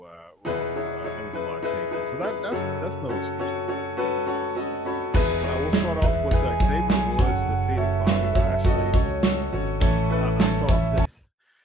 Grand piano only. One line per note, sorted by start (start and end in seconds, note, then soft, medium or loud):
0.45 2.47 E2 medium
0.45 2.47 B2 medium
0.45 0.74 D#4 medium
0.45 0.74 E4 medium
0.45 0.74 G#4 medium
0.45 0.75 B4 medium
0.76 1.03 D#4 medium
0.76 1.03 E4 medium
0.76 1.03 G#4 medium
0.76 1.04 C#5 medium
1.04 1.32 D#4 medium
1.04 1.32 E4 medium
1.04 1.33 G#4 medium
1.04 1.33 C#5 medium
1.33 1.61 D#4 medium
1.33 1.62 E4 medium
1.33 1.62 G#4 medium
1.33 1.63 B4 medium
1.63 1.90 D#4 medium
1.63 1.91 E4 medium
1.63 1.91 G#4 medium
1.63 1.92 B4 medium
1.91 2.20 D#4 medium
1.91 2.20 E4 medium
1.91 2.20 G#4 medium
1.91 2.21 B4 medium
2.22 2.49 D#4 medium
2.22 2.50 E4 medium
2.22 2.50 G#4 medium
2.22 2.50 B4 medium
2.52 4.82 F#2 medium
2.52 4.81 C#3 medium
2.52 3.07 C#4 medium
2.52 3.07 F#4 medium
2.52 3.07 A4 medium
2.52 3.07 C#5 medium
3.09 3.37 C#4 medium
3.09 3.37 F#4 medium
3.09 3.37 A4 medium
3.09 3.38 C#5 medium
3.39 3.67 C#4 medium
3.39 3.66 F#4 medium
3.39 3.67 A4 medium
3.39 3.68 C#5 medium
3.68 3.96 C#4 medium
3.68 3.96 F#4 medium
3.68 3.96 A4 medium
3.68 3.96 C#5 medium
3.97 4.25 C#4 medium
3.97 4.25 F#4 medium
3.97 4.25 A4 medium
3.97 4.26 B4 medium
4.26 4.54 C#4 medium
4.26 4.54 F#4 medium
4.26 4.55 A4 medium
4.26 4.55 C#5 medium
4.26 4.54 F#5 medium
4.55 4.83 C#4 medium
4.55 4.84 F#4 medium
4.55 4.84 A4 medium
4.55 4.84 D#5 medium
4.55 4.83 A5 medium
4.85 5.13 C#4 medium
4.85 5.13 F#4 medium
4.85 5.14 A4 medium
4.85 5.14 C#5 medium
4.85 5.13 B5 medium
5.14 5.98 B2 medium
5.14 5.41 D#4 medium
5.14 5.42 E4 medium
5.14 5.42 G#4 medium
5.14 5.42 B4 loud
5.43 5.71 D#4 medium
5.43 5.71 E4 medium
5.43 5.71 G#4 medium
5.43 5.71 C#5 medium
5.72 6.00 D#4 medium
5.72 6.00 E4 medium
5.72 6.01 G#4 medium
5.72 6.01 C#5 medium
6.02 6.29 D#4 medium
6.02 6.30 E4 medium
6.02 6.30 G#4 medium
6.02 6.30 B4 medium
6.31 6.59 D#4 medium
6.31 6.59 E4 medium
6.31 6.59 G#4 medium
6.31 6.60 B4 medium
6.61 6.88 D#4 medium
6.61 6.88 E4 medium
6.61 6.89 G#4 medium
6.61 6.89 C#5 medium
6.89 7.17 D#4 medium
6.89 7.17 E4 medium
6.89 7.18 G#4 medium
6.89 7.18 C#5 medium
7.18 8.02 C#3 soft
7.18 7.73 C#4 medium
7.18 7.73 F#4 medium
7.18 7.74 A4 medium
7.18 7.74 C#5 medium
7.77 8.04 C#4 medium
7.77 8.04 F#4 medium
7.77 8.05 A4 medium
7.77 8.05 C#5 medium
8.06 8.33 C#4 medium
8.06 8.34 F#4 medium
8.06 8.34 A4 medium
8.06 8.34 B4 medium
8.35 8.63 C#4 medium
8.35 8.63 F#4 medium
8.35 8.63 A4 medium
8.35 8.63 C#5 medium
8.65 8.92 C#4 medium
8.65 8.93 F#4 medium
8.65 8.92 A4 medium
8.65 8.93 D#5 medium
8.94 9.21 C#4 medium
8.94 9.21 F#4 medium
8.94 9.22 A4 medium
8.94 9.22 C#5 medium
9.23 9.50 C#4 medium
9.23 9.51 F#4 medium
9.23 9.51 A4 medium
9.23 9.51 D#5 medium
9.52 9.79 C#4 medium
9.52 9.80 F#4 medium
9.52 9.80 A4 medium
9.52 9.81 C#5 medium
9.80 10.65 A2 medium
9.80 10.65 E3 medium
9.80 10.08 C#4 medium
9.80 10.08 E4 medium
9.80 10.09 A4 medium
9.80 10.09 C#5 loud
10.10 10.37 C#4 medium
10.10 10.38 E4 medium
10.10 10.38 A4 medium
10.10 10.38 B4 medium
10.39 10.66 C#4 medium
10.39 10.66 E4 medium
10.39 10.66 A4 medium
10.39 10.67 C#5 medium
10.67 10.95 C#4 medium
10.67 10.95 E4 medium
10.67 10.96 A4 medium
10.67 10.96 C#5 medium
10.96 11.05 C#4 medium
10.96 11.05 E4 medium
10.96 11.05 A4 medium
10.96 11.05 C#5 medium